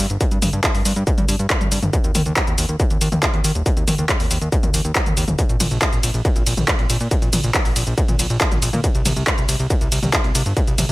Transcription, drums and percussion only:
0.10 closed hi-hat, shaker
0.21 kick, closed hi-hat, shaker
0.31 closed hi-hat, shaker
0.42 open hi-hat, mid tom, shaker
0.53 closed hi-hat, shaker
0.64 kick, clap, closed hi-hat, shaker
0.75 open hi-hat, shaker
0.85 open hi-hat, shaker
0.96 closed hi-hat, shaker
1.07 kick, closed hi-hat, shaker
1.18 closed hi-hat, mid tom, shaker
1.29 open hi-hat, shaker
1.39 closed hi-hat, shaker
1.50 kick, clap, closed hi-hat, shaker
1.61 closed hi-hat, mid tom, shaker
1.72 open hi-hat, shaker
1.83 closed hi-hat, mid tom, shaker
1.93 kick, closed hi-hat, shaker
2.04 closed hi-hat, shaker
2.15 open hi-hat, mid tom, shaker
2.26 closed hi-hat, shaker
2.36 kick, clap, closed hi-hat, shaker
2.47 closed hi-hat, shaker
2.58 open hi-hat, shaker
2.69 closed hi-hat, shaker
2.80 kick, closed hi-hat, shaker
2.90 closed hi-hat, shaker
3.01 open hi-hat, shaker
3.12 closed hi-hat, mid tom, shaker
3.23 kick, clap, closed hi-hat, shaker
3.34 closed hi-hat
3.44 open hi-hat, shaker
3.55 closed hi-hat, shaker
3.66 kick, closed hi-hat, shaker
3.77 closed hi-hat, shaker
3.88 open hi-hat, mid tom, shaker
3.98 closed hi-hat, shaker
4.09 kick, clap, closed hi-hat, shaker
4.20 open hi-hat, shaker
4.31 open hi-hat, shaker
4.42 closed hi-hat, shaker
4.52 kick, closed hi-hat, shaker
4.63 closed hi-hat, mid tom, shaker
4.74 open hi-hat, shaker
4.85 closed hi-hat, shaker
4.95 kick, clap, closed hi-hat, shaker
5.06 closed hi-hat, mid tom, shaker
5.17 open hi-hat, shaker
5.28 closed hi-hat, mid tom, shaker
5.39 kick, closed hi-hat, shaker
5.49 closed hi-hat, shaker
5.60 open hi-hat, mid tom, ride, shaker
5.71 closed hi-hat, shaker
5.82 kick, clap, closed hi-hat, shaker
5.93 closed hi-hat, shaker
6.03 open hi-hat, ride, shaker
6.14 closed hi-hat, shaker
6.25 kick, closed hi-hat, shaker
6.36 closed hi-hat, shaker
6.47 open hi-hat, ride, shaker
6.57 closed hi-hat, mid tom, shaker
6.68 kick, clap, closed hi-hat, shaker
6.79 closed hi-hat
6.90 open hi-hat, ride, shaker
7.00 closed hi-hat, shaker
7.11 kick, closed hi-hat, shaker
7.22 closed hi-hat, shaker
7.33 open hi-hat, mid tom, ride, shaker
7.44 closed hi-hat, shaker
7.54 kick, clap, closed hi-hat, shaker
7.65 open hi-hat, shaker
7.76 open hi-hat, ride, shaker
7.87 closed hi-hat, shaker
7.98 kick, closed hi-hat, shaker
8.08 closed hi-hat, mid tom, shaker
8.19 open hi-hat, ride, shaker
8.30 closed hi-hat, shaker
8.41 kick, clap, closed hi-hat, shaker
8.52 closed hi-hat, mid tom, shaker
8.62 open hi-hat, ride, shaker
8.73 closed hi-hat, mid tom, shaker
8.84 kick, closed hi-hat, shaker
8.95 closed hi-hat, shaker
9.06 open hi-hat, mid tom, ride, shaker
9.16 closed hi-hat, shaker
9.27 kick, clap, closed hi-hat, shaker
9.38 closed hi-hat, shaker
9.49 open hi-hat, ride, shaker
9.59 closed hi-hat, shaker
9.70 kick, closed hi-hat, shaker
9.81 closed hi-hat, shaker
9.92 open hi-hat, ride, shaker
10.03 closed hi-hat, mid tom, shaker
10.13 kick, clap, closed hi-hat, shaker
10.24 closed hi-hat
10.35 open hi-hat, ride, shaker
10.46 closed hi-hat, shaker
10.57 kick, closed hi-hat, shaker
10.67 closed hi-hat, shaker
10.78 open hi-hat, mid tom, ride, shaker

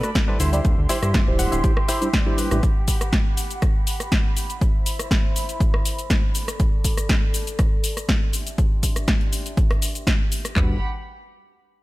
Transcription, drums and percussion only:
0.03 cross-stick, closed hi-hat, shaker
0.15 kick, snare, closed hi-hat, shaker
0.40 open hi-hat, shaker
0.53 closed hi-hat, shaker
0.65 kick, closed hi-hat, shaker
0.89 open hi-hat, shaker
1.03 cross-stick, closed hi-hat, shaker
1.14 kick, snare, closed hi-hat, shaker
1.39 open hi-hat, shaker
1.52 closed hi-hat, shaker
1.64 kick, closed hi-hat, shaker
1.77 cross-stick
1.89 open hi-hat, shaker
2.02 closed hi-hat, shaker
2.13 kick, snare, closed hi-hat, shaker
2.38 open hi-hat, shaker
2.51 cross-stick, closed hi-hat, shaker
2.63 kick, closed hi-hat, shaker
2.88 kick, open hi-hat, shaker
3.01 cross-stick, closed hi-hat, shaker
3.13 kick, snare, closed hi-hat, shaker
3.37 open hi-hat, shaker
3.51 closed hi-hat, shaker
3.62 kick, cross-stick, closed hi-hat, shaker
3.87 open hi-hat, shaker
4.00 cross-stick, closed hi-hat, shaker
4.12 kick, snare, closed hi-hat, shaker
4.37 open hi-hat, shaker
4.50 closed hi-hat, shaker
4.61 kick, closed hi-hat, shaker
4.86 open hi-hat, shaker
4.99 cross-stick, closed hi-hat, shaker
5.11 kick, snare, closed hi-hat, shaker
5.36 open hi-hat, shaker
5.49 closed hi-hat, shaker
5.60 kick, closed hi-hat, shaker
5.74 cross-stick
5.85 open hi-hat, shaker
5.99 closed hi-hat, shaker
6.10 kick, snare, closed hi-hat, shaker
6.35 open hi-hat, shaker
6.48 cross-stick, closed hi-hat, shaker
6.60 kick, closed hi-hat, shaker
6.84 kick, open hi-hat, shaker
6.97 cross-stick, closed hi-hat, shaker
7.09 kick, snare, closed hi-hat, shaker
7.34 open hi-hat, shaker
7.47 closed hi-hat, shaker
7.59 kick, cross-stick, closed hi-hat, shaker
7.84 open hi-hat, shaker
7.97 cross-stick, closed hi-hat, shaker
8.09 kick, snare, closed hi-hat, shaker
8.33 open hi-hat, shaker
8.47 closed hi-hat, shaker
8.58 kick, closed hi-hat, shaker
8.83 kick, open hi-hat, shaker
8.96 cross-stick, closed hi-hat, shaker
9.08 kick, snare, closed hi-hat, shaker
9.21 closed hi-hat
9.33 open hi-hat, shaker
9.46 closed hi-hat, shaker
9.57 kick, closed hi-hat, shaker
9.71 cross-stick, closed hi-hat
9.82 open hi-hat, shaker
9.95 closed hi-hat, shaker
10.07 kick, snare, closed hi-hat, shaker
10.32 open hi-hat, shaker
10.45 cross-stick, closed hi-hat, shaker
10.56 kick, clap, floor tom

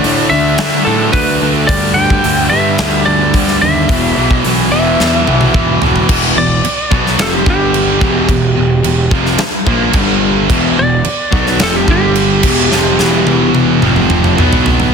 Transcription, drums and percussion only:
0.04 open hi-hat
0.58 snare, open hi-hat
1.13 kick, open hi-hat
1.69 kick, open hi-hat
2.10 kick
2.24 open hi-hat
2.78 snare, open hi-hat
3.34 kick, open hi-hat
3.48 snare
3.89 kick, open hi-hat
4.31 kick
4.45 open hi-hat
5.00 snare
5.27 high tom
5.41 high tom
5.54 kick, mid tom
5.82 floor tom
5.96 floor tom
6.09 kick, crash
6.65 crash
6.92 kick
7.07 snare
7.19 snare, crash
7.46 kick
7.74 crash
8.01 kick
8.29 kick, crash
8.84 crash
9.11 kick
9.26 snare
9.38 snare, crash
9.67 kick
9.93 kick, crash
10.50 kick, crash
11.05 crash
11.32 kick
11.46 snare
11.59 snare, crash
11.88 kick
12.15 crash
12.43 kick, crash
12.72 snare
12.99 snare
13.27 high tom
13.55 high tom
13.82 mid tom
13.96 mid tom
14.10 mid tom
14.24 mid tom
14.38 mid tom
14.53 floor tom
14.66 floor tom
14.80 floor tom

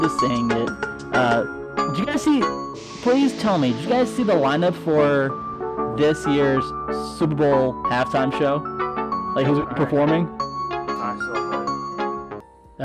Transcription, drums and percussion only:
0.04 cross-stick, shaker
0.18 shaker
0.35 shaker
0.50 cross-stick, closed hi-hat, shaker
0.67 kick, shaker
0.83 cross-stick, shaker
0.99 shaker
1.14 cross-stick, closed hi-hat, shaker
1.31 cross-stick, shaker

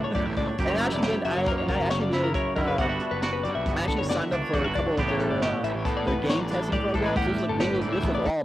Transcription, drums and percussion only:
0.15 kick, closed hi-hat
0.37 kick, closed hi-hat
0.58 kick, closed hi-hat
0.80 closed hi-hat
1.02 snare, closed hi-hat
1.24 closed hi-hat
1.46 kick, closed hi-hat
1.68 kick, closed hi-hat
1.90 snare, closed hi-hat
2.13 snare, closed hi-hat
2.34 kick, closed hi-hat
2.56 kick, closed hi-hat
2.78 kick, closed hi-hat
3.00 closed hi-hat
3.22 snare, closed hi-hat
3.45 closed hi-hat
3.66 kick, closed hi-hat
3.87 kick, closed hi-hat
4.10 snare, closed hi-hat
4.32 closed hi-hat
4.53 kick, closed hi-hat
4.75 kick, closed hi-hat
4.97 kick, closed hi-hat
5.20 closed hi-hat
5.42 snare, closed hi-hat
5.64 closed hi-hat
5.85 kick, closed hi-hat
6.07 kick, closed hi-hat
6.29 snare, closed hi-hat
6.51 closed hi-hat
6.72 kick, closed hi-hat
6.94 kick, closed hi-hat
7.16 kick, closed hi-hat
7.38 closed hi-hat
7.60 snare, closed hi-hat
7.81 closed hi-hat
8.04 kick, closed hi-hat
8.26 kick, closed hi-hat

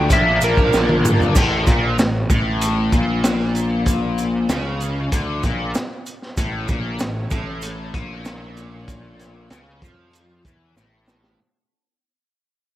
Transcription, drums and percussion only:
0.10 kick, closed hi-hat, shaker
0.41 closed hi-hat, shaker
0.57 kick, shaker
0.73 snare, shaker
0.89 high tom
1.05 mid tom, shaker
1.20 floor tom, shaker
1.35 kick, crash, shaker
1.67 kick, closed hi-hat, shaker
1.99 snare, closed hi-hat, shaker
2.30 kick, closed hi-hat, shaker
2.62 closed hi-hat, shaker
2.92 kick, closed hi-hat, shaker
3.24 snare, closed hi-hat, shaker
3.40 snare
3.55 closed hi-hat, shaker
3.86 kick, closed hi-hat, shaker
4.18 closed hi-hat, shaker
4.49 snare, closed hi-hat, shaker
4.80 closed hi-hat, shaker
5.12 kick, closed hi-hat, shaker
5.43 kick, closed hi-hat, shaker
5.75 snare, closed hi-hat, shaker
6.06 closed hi-hat, shaker
6.22 snare
6.37 kick, closed hi-hat, shaker
6.68 kick, closed hi-hat, shaker
6.99 snare, closed hi-hat, shaker
7.31 kick, closed hi-hat, shaker
7.62 closed hi-hat, shaker
7.94 kick, closed hi-hat
8.25 snare, closed hi-hat, shaker
8.57 closed hi-hat, shaker
8.88 kick, closed hi-hat, shaker
9.19 snare, closed hi-hat, shaker
9.50 snare, closed hi-hat, shaker
9.82 kick, snare, closed hi-hat, shaker
10.13 closed hi-hat, shaker
10.45 kick, closed hi-hat, shaker
10.77 snare, shaker
11.08 snare, shaker
11.24 snare

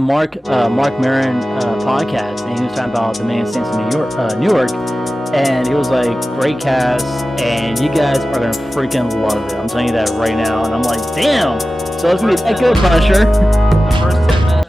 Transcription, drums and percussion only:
0.45 shaker
0.64 shaker
0.84 shaker
1.03 shaker
1.22 shaker
1.42 shaker
1.61 shaker
1.80 shaker
1.99 shaker
2.18 shaker
2.38 shaker
2.57 shaker
2.76 shaker
2.95 shaker
3.14 shaker
3.53 shaker
3.72 shaker
3.91 shaker
4.11 shaker
4.30 shaker
4.49 shaker
4.68 shaker
4.87 shaker
5.07 shaker
5.26 shaker
5.45 shaker
5.65 shaker
5.84 shaker
6.03 shaker
6.22 shaker
6.42 shaker
6.61 shaker
6.80 shaker
6.99 shaker
7.19 shaker
7.38 shaker
7.57 shaker
7.76 shaker
7.96 shaker
8.15 shaker
8.34 shaker
8.53 shaker
8.72 shaker
8.91 shaker
9.11 shaker
9.30 shaker
9.49 shaker
9.69 shaker
9.88 shaker
10.07 shaker
10.26 shaker
10.45 shaker
10.64 shaker
10.84 shaker
10.88 shaker
10.93 shaker
10.98 shaker
11.03 shaker
11.07 shaker
11.13 shaker
11.17 shaker
11.22 shaker
11.41 shaker
11.60 shaker
11.79 shaker
11.86 shaker
11.92 shaker
11.99 shaker
12.18 shaker
12.37 shaker
12.57 shaker
12.75 kick, shaker
12.95 shaker
13.15 shaker
13.34 shaker
13.53 shaker
13.72 low conga, shaker
13.91 kick, shaker
14.11 shaker
14.29 kick, cross-stick, shaker
14.49 shaker

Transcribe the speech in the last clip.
Marc uh, Marc Maron uh, podcast, and he was talking about the Many Saints in New York, uh, Newark, and he was like, "Great cast, and you guys are gonna freaking love it." I'm telling you that right now, and I'm like, "Damn!" So it's gonna be that good, Punisher. The first ten minutes